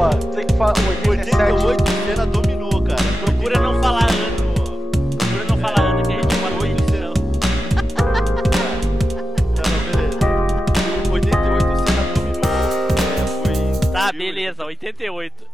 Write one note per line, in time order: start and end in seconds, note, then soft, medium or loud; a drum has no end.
0.00 1.28 A#3 medium
0.00 1.28 G4 medium
0.00 1.29 G#4 medium
0.00 1.29 C5 medium
0.00 1.34 C#5 medium
0.12 kick medium
0.12 closed hi-hat medium
0.21 closed hi-hat medium
0.49 0.71 A#1 medium
0.49 kick medium
0.49 closed hi-hat medium
0.67 closed hi-hat soft
0.76 0.91 G#1 medium
0.76 snare loud
0.76 clap medium
0.76 closed hi-hat medium
1.04 1.19 F#1 medium
1.04 kick medium
1.04 closed hi-hat medium
1.23 closed hi-hat medium
1.31 1.68 F1 loud
1.31 3.50 G#3 medium
1.31 3.50 F4 medium
1.31 3.51 G4 medium
1.31 3.51 D#5 medium
1.31 kick loud
1.31 closed hi-hat medium
1.60 closed hi-hat medium
1.79 1.86 F1 medium
1.79 kick medium
1.79 closed hi-hat soft
1.87 snare loud
1.87 clap loud
1.87 closed hi-hat medium
2.07 2.10 F1 soft
2.16 2.30 F1 medium
2.16 closed hi-hat medium
2.34 kick medium
2.34 closed hi-hat medium
2.44 kick medium
2.44 closed hi-hat medium
2.71 2.93 A#1 loud
2.71 kick medium
2.71 closed hi-hat medium
2.90 closed hi-hat soft
2.99 3.13 G#1 loud
2.99 snare loud
2.99 clap medium
2.99 closed hi-hat medium
3.27 3.41 B1 medium
3.27 kick medium
3.27 closed hi-hat medium
3.46 closed hi-hat medium
3.54 3.91 A#1 loud
3.54 5.72 A#3 medium
3.54 5.73 F4 medium
3.54 5.73 G#4 medium
3.54 5.74 C#5 medium
3.54 kick loud
3.54 closed hi-hat medium
3.83 closed hi-hat medium
4.01 4.08 G#1 medium
4.01 kick medium
4.01 closed hi-hat soft
4.09 snare loud
4.09 clap medium
4.09 closed hi-hat medium
4.29 4.33 G#1 soft
4.38 4.52 G#1 medium
4.38 closed hi-hat medium
4.56 kick medium
4.56 closed hi-hat medium
4.66 closed hi-hat medium
4.94 5.15 C#2 medium
4.94 kick medium
4.94 closed hi-hat medium
5.12 closed hi-hat soft
5.21 5.36 A#1 loud
5.21 snare loud
5.21 clap medium
5.21 closed hi-hat medium
5.49 5.63 B1 medium
5.49 kick medium
5.49 closed hi-hat medium
5.68 closed hi-hat medium
5.76 6.13 A#1 loud
5.76 7.94 A#3 medium
5.76 7.95 D#4 medium
5.76 5.86 F#4 medium
5.76 7.96 C#5 medium
5.76 kick loud
5.76 closed hi-hat medium
5.84 7.97 G4 medium
6.05 closed hi-hat medium
6.23 6.30 G1 medium
6.23 kick medium
6.23 closed hi-hat soft
6.31 snare loud
6.31 clap loud
6.31 closed hi-hat medium
6.51 6.55 G1 soft
6.60 6.74 G1 medium
6.60 closed hi-hat medium
6.78 kick medium
6.78 closed hi-hat medium
6.88 kick loud
6.88 closed hi-hat medium
7.16 7.37 C#2 medium
7.16 kick medium
7.16 closed hi-hat medium
7.34 closed hi-hat soft
7.43 7.58 A#1 loud
7.43 snare loud
7.43 clap medium
7.43 closed hi-hat medium
7.71 7.85 A1 medium
7.71 kick medium
7.71 closed hi-hat medium
7.90 closed hi-hat medium
7.98 8.35 G#1 loud
7.98 9.89 A#3 medium
7.98 9.89 G4 medium
7.98 9.90 G#4 medium
7.98 8.08 B4 medium
7.98 kick loud
7.98 closed hi-hat medium
8.07 9.93 C5 medium
8.27 closed hi-hat medium
8.45 8.52 G1 medium
8.45 kick medium
8.45 closed hi-hat soft
8.53 snare loud
8.53 clap loud
8.53 closed hi-hat medium
8.73 8.77 G1 soft
8.82 8.97 G1 medium
8.82 closed hi-hat medium
9.01 kick medium
9.01 closed hi-hat medium
9.10 closed hi-hat medium
9.38 9.59 A#1 medium
9.38 kick loud
9.38 closed hi-hat medium
9.56 closed hi-hat medium
9.65 9.80 G#1 loud
9.65 snare loud
9.65 clap loud
9.65 closed hi-hat medium
9.93 10.08 F#1 medium
9.93 10.21 A#3 medium
9.93 10.21 G4 soft
9.93 10.21 G#4 soft
9.93 10.22 C5 medium
9.93 kick medium
9.93 closed hi-hat medium
10.12 closed hi-hat medium
10.20 10.57 F1 loud
10.20 11.30 G#3 medium
10.20 11.30 F4 medium
10.20 11.30 G4 medium
10.20 11.31 D#5 medium
10.20 kick loud
10.20 closed hi-hat medium
10.49 closed hi-hat medium
10.67 10.75 F1 medium
10.67 kick medium
10.67 closed hi-hat soft
10.76 snare loud
10.76 clap medium
10.76 closed hi-hat medium
10.95 10.99 F1 medium
11.05 11.19 F1 medium
11.05 closed hi-hat medium
11.23 kick medium
11.23 closed hi-hat medium
11.31 11.62 G#1 loud
11.31 12.41 C4 medium
11.31 12.41 F4 medium
11.31 12.42 G#4 medium
11.31 12.42 D#5 medium
11.31 kick loud
11.31 closed hi-hat medium
11.60 11.82 F1 medium
11.60 kick medium
11.60 closed hi-hat medium
11.79 closed hi-hat soft
11.88 12.02 C2 loud
11.88 snare loud
11.88 clap medium
11.88 closed hi-hat medium
12.15 12.30 C#2 loud
12.15 kick medium
12.15 open hi-hat medium
12.34 closed hi-hat medium
12.42 12.65 C2 loud
12.42 14.09 C4 medium
12.42 14.09 G4 medium
12.42 14.09 A#4 medium
12.42 14.09 D#5 medium
12.42 kick loud
12.42 closed hi-hat medium
12.42 crash loud
12.42 shaker medium
12.62 shaker soft
12.71 closed hi-hat medium
12.71 shaker soft
12.89 12.97 A#1 medium
12.89 kick medium
12.89 closed hi-hat soft
12.89 shaker soft
12.98 13.06 C2 soft
12.98 snare loud
12.98 clap loud
12.98 closed hi-hat medium
12.98 shaker medium
13.17 13.25 C2 medium
13.17 shaker soft
13.27 open hi-hat medium
13.45 13.52 C2 loud
13.45 kick medium
13.45 closed hi-hat medium
13.45 shaker soft
13.54 13.76 C2 loud
13.54 closed hi-hat medium
13.54 shaker medium
13.73 shaker soft
13.82 kick medium
13.82 closed hi-hat medium
13.82 shaker soft
14.01 closed hi-hat soft
14.01 shaker soft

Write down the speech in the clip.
ó, tem que falar. 87. 88 o Senna dominou, cara. Procura não 88 o falar ano. dominou. Procura não falar É, ano que a gente 88 bota na edição. Tá. Não, não, beleza. O 88 o Senna dominou, é, foi. Tá, beleza, 88.